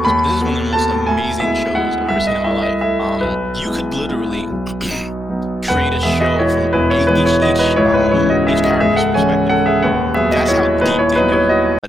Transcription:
X:1
M:3/4
L:1/8
Q:1/4=173
K:E
V:1 name="Grand piano"
b4 a2 | g2 e2 f2 | e d e d e2 | B6- |
B4- B z | [Bf]2 [Ge] [Fd] [Ec]2 | [EB] [Ec] [EB] [Ec] [Fd] [DB] | [Ec] [DB] [Ec] [Fd] [Ge] [Fd] |
[Ge] [Af] [cg]2 [Af] [Ge] | [Bf]2 [Ge] [Fd] [Ec]2 | [DB] [Ec] [DB] [Ec] [Fd]2 |]
V:2 name="Grand piano" clef=bass
D,,2 [A,B,F]2 [A,B,F]2 | =D,,2 [G,B,E]2 [G,B,E]2 | =C,,2 [A,E]2 [A,E]2 | B,,,2 [G,B,E]2 [G,B,E]2 |
B,,,2 [F,B,D]2 [F,B,D]2 | [E,,,E,,]2 [E,G,B,]4 | [E,,,E,,]2 [E,G,B,]4 | [C,,,C,,]2 [E,G,C]4 |
[C,,,C,,]2 [E,G,C]4 | [D,,,D,,]2 [F,B,]4 | [D,,,D,,]2 [F,B,]4 |]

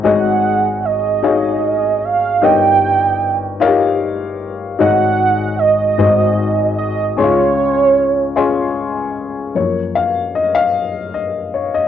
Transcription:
X:1
M:6/8
L:1/16
Q:3/8=50
K:Abmix
V:1 name="Soft synth lead"
g4 e6 f2 | =g8 z4 | g4 e6 e2 | d8 z4 |
z12 |]
V:2 name="Upright piano"
[EGAde]4 z2 [EGAdf]4 z2 | [E=GBde]4 z2 [EFGBdf]4 z2 | [EGAde]4 z2 [EGAce]4 z2 | [DEFAdc']4 z2 [DFAdc']4 z2 |
d2 f2 e f3 e2 d e |]
V:3 name="Upright piano" clef=bass
[A,,,A,,]12 | [=G,,,=G,,]12 | [A,,,A,,]6 [A,,,A,,]6 | [D,,D,]12 |
[G,,F,B,]2 z8 z2 |]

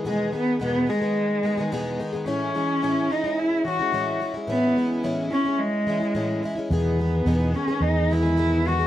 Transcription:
X:1
M:4/4
L:1/16
Q:1/4=108
K:E
V:1 name="Cello"
G,2 B,2 B,2 G,8 z2 | C6 D2 E2 F4 z2 | B,4 z2 C2 G,6 z2 | B,6 C2 D2 E4 F2 |]
V:2 name="Twelve-string acoustic guitar" clef=bass
[E,,B,,D,G,B,G]2 [D,G,B,G]2 [E,,B,,D,G,B,G]2 [D,G,B,G] [D,G,B,G]3 [D,G,B,G] [D,G,B,G] [E,,B,,D,G,B,G]2 [D,G,B,G] [D,G,B,G] | [A,,E,G,CE]2 [E,G,CE]2 [A,,E,G,CE]2 [E,G,CE] [G,CE]3 [E,G,CE] [G,CE] [A,,E,G,CE]2 [E,G,CE] [G,CE] | [A,,E,G,CE]2 [E,G,CE]2 [A,,E,G,CE]2 [E,G,CE] [G,CE]3 [E,G,CE] [G,CE] [A,,E,G,CE]2 [E,G,CE] [G,CE] | [E,,B,,D,G,B,G]2 [D,G,B,G]2 [E,,B,,D,G,B,G]2 [D,G,B,G] [D,G,B,G]3 [D,G,B,G] [D,G,B,G] [E,,B,,D,G,B,G]2 [D,G,B,G] [D,G,B,G] |]
V:3 name="Fretless electric bass" clef=bass
z16 | z16 | z16 | E,,4 E,,2 z2 E,,8 |]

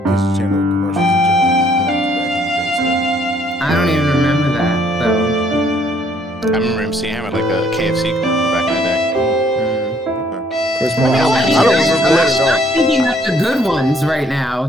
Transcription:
X:1
M:4/4
L:1/8
Q:1/4=66
K:Am
V:1 name="Violin"
z2 g2 f4 | d2 d4 z2 | B c d e c2 z e- | e6- e z |]
V:2 name="Upright piano"
G,, D, F, C D2 C2 | F,, D, F, A, D2 A,2 | A,, E, C E G2 E2 | C, G, E G c2 G2 |]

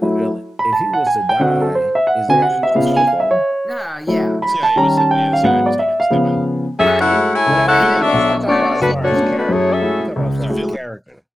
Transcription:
X:1
M:4/4
L:1/8
Q:"Swing" 1/4=178
K:F#m
V:1 name="Saxophone section"
z8 | z8 | z8 | z8 |
z8 | [CGAe] [EAcf]2 [EAcg]2 [EAcf]2 [DAce]- | [DAce] z [A,Fcd]2 [A,DFB] [A,DFc]2 [A,DFB] | [A,EGc] [CGAe]2 z4 z |]
V:2 name="Grand piano"
z3 b a f g =g | f A =c e f g f e | ^e g (3e =e c- c2 z2 | z2 b a ^a =a =g ^e |
f d e ^e3 z2 | z8 | z8 | z8 |]
V:3 name="Grand piano"
[F,A,E] z6 z | [D,=CF] z4 [D,CF] z2 | [C,B,^E] z6 z | [F,A,E] z3 [^D,=G,C]4 |
[G,,F,B,] z3 [C,^E,B,]3 z | F,,2 [G,A,EF] z C,,2 [G,A,EF] z | [B,,,B,,]2 [A,B,CD] z F,,,2 [A,B,CD] z | [F,,F,]2 [G,A,EF] z C,,2 [G,A,EF] z |]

